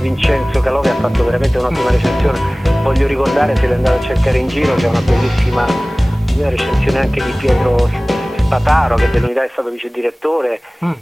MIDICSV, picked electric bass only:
0, 0, Header, 1, 3, 480
1, 0, Start_track
1, 0, Tempo, 603622
1, 188, Time_signature, 4, 2, 24, 8
1, 7375, End_track
2, 0, Start_track
2, 0, Title_t, "Picked electric bass"
2, 0, Program_c, 0, 34
2, 64, Note_on_c, 0, 31, 80
2, 189, Note_off_c, 0, 31, 0
2, 189, Note_on_c, 0, 33, 98
2, 404, Note_off_c, 0, 33, 0
2, 789, Note_on_c, 0, 45, 97
2, 897, Note_off_c, 0, 45, 0
2, 1030, Note_on_c, 0, 33, 90
2, 1137, Note_off_c, 0, 33, 0
2, 1513, Note_on_c, 0, 33, 69
2, 1619, Note_off_c, 0, 33, 0
2, 1750, Note_on_c, 0, 31, 80
2, 1876, Note_off_c, 0, 31, 0
2, 1876, Note_on_c, 0, 30, 86
2, 1981, Note_off_c, 0, 30, 0
2, 2000, Note_on_c, 0, 31, 84
2, 2103, Note_off_c, 0, 31, 0
2, 2113, Note_on_c, 0, 33, 99
2, 2327, Note_off_c, 0, 33, 0
2, 2720, Note_on_c, 0, 45, 97
2, 2824, Note_off_c, 0, 45, 0
2, 2955, Note_on_c, 0, 33, 94
2, 3061, Note_off_c, 0, 33, 0
2, 3310, Note_on_c, 0, 33, 91
2, 3418, Note_off_c, 0, 33, 0
2, 3681, Note_on_c, 0, 31, 81
2, 3784, Note_off_c, 0, 31, 0
2, 3802, Note_on_c, 0, 30, 85
2, 3905, Note_off_c, 0, 30, 0
2, 3920, Note_on_c, 0, 31, 87
2, 4023, Note_off_c, 0, 31, 0
2, 4041, Note_on_c, 0, 33, 109
2, 4358, Note_off_c, 0, 33, 0
2, 4764, Note_on_c, 0, 33, 94
2, 4972, Note_off_c, 0, 33, 0
2, 4995, Note_on_c, 0, 40, 90
2, 5207, Note_off_c, 0, 40, 0
2, 5356, Note_on_c, 0, 36, 84
2, 5460, Note_off_c, 0, 36, 0
2, 5593, Note_on_c, 0, 37, 80
2, 5698, Note_off_c, 0, 37, 0
2, 5841, Note_on_c, 0, 31, 82
2, 5943, Note_off_c, 0, 31, 0
2, 5956, Note_on_c, 0, 33, 105
2, 6274, Note_off_c, 0, 33, 0
2, 6675, Note_on_c, 0, 33, 97
2, 6886, Note_off_c, 0, 33, 0
2, 6911, Note_on_c, 0, 40, 106
2, 7124, Note_off_c, 0, 40, 0
2, 7270, Note_on_c, 0, 36, 77
2, 7375, Note_off_c, 0, 36, 0
2, 7375, End_track
3, 0, Start_track
3, 0, Title_t, "Muted picked electric bass strokes"
3, 552, Note_on_c, 9, 29, 50
3, 631, Note_off_c, 9, 29, 0
3, 670, Note_on_c, 9, 29, 48
3, 749, Note_off_c, 9, 29, 0
3, 1397, Note_on_c, 9, 29, 50
3, 1476, Note_off_c, 9, 29, 0
3, 2480, Note_on_c, 9, 29, 47
3, 2560, Note_off_c, 9, 29, 0
3, 2598, Note_on_c, 9, 29, 44
3, 2678, Note_off_c, 9, 29, 0
3, 3200, Note_on_c, 9, 29, 44
3, 3280, Note_off_c, 9, 29, 0
3, 5479, Note_on_c, 9, 29, 48
3, 5559, Note_off_c, 9, 29, 0
3, 7375, End_track
0, 0, End_of_file